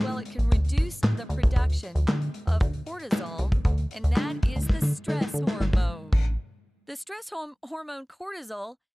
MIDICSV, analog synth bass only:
0, 0, Header, 1, 2, 480
1, 0, Start_track
1, 0, Tempo, 521739
1, 1438, Time_signature, 4, 2, 24, 8
1, 7812, End_track
2, 0, Start_track
2, 0, Title_t, "Analog synth bass"
2, 0, Program_c, 0, 38
2, 0, Note_on_c, 0, 45, 98
2, 191, Note_off_c, 0, 45, 0
2, 350, Note_on_c, 0, 33, 78
2, 451, Note_off_c, 0, 33, 0
2, 479, Note_on_c, 0, 38, 85
2, 675, Note_off_c, 0, 38, 0
2, 949, Note_on_c, 0, 45, 112
2, 1051, Note_off_c, 0, 45, 0
2, 1190, Note_on_c, 0, 38, 94
2, 1291, Note_off_c, 0, 38, 0
2, 1319, Note_on_c, 0, 36, 84
2, 1417, Note_off_c, 0, 36, 0
2, 1437, Note_on_c, 0, 38, 118
2, 1634, Note_off_c, 0, 38, 0
2, 1794, Note_on_c, 0, 38, 92
2, 1894, Note_off_c, 0, 38, 0
2, 1912, Note_on_c, 0, 50, 96
2, 2111, Note_off_c, 0, 50, 0
2, 2275, Note_on_c, 0, 40, 84
2, 2374, Note_off_c, 0, 40, 0
2, 2400, Note_on_c, 0, 38, 90
2, 2596, Note_off_c, 0, 38, 0
2, 3116, Note_on_c, 0, 36, 94
2, 3313, Note_off_c, 0, 36, 0
2, 3357, Note_on_c, 0, 38, 120
2, 3554, Note_off_c, 0, 38, 0
2, 3714, Note_on_c, 0, 38, 95
2, 3814, Note_off_c, 0, 38, 0
2, 3833, Note_on_c, 0, 50, 108
2, 4032, Note_off_c, 0, 50, 0
2, 4193, Note_on_c, 0, 38, 79
2, 4293, Note_off_c, 0, 38, 0
2, 4434, Note_on_c, 0, 50, 96
2, 4533, Note_off_c, 0, 50, 0
2, 4672, Note_on_c, 0, 50, 97
2, 4773, Note_off_c, 0, 50, 0
2, 4911, Note_on_c, 0, 50, 93
2, 5012, Note_off_c, 0, 50, 0
2, 5152, Note_on_c, 0, 31, 103
2, 5253, Note_off_c, 0, 31, 0
2, 5273, Note_on_c, 0, 33, 109
2, 5409, Note_off_c, 0, 33, 0
2, 5634, Note_on_c, 0, 33, 97
2, 5859, Note_off_c, 0, 33, 0
2, 7812, End_track
0, 0, End_of_file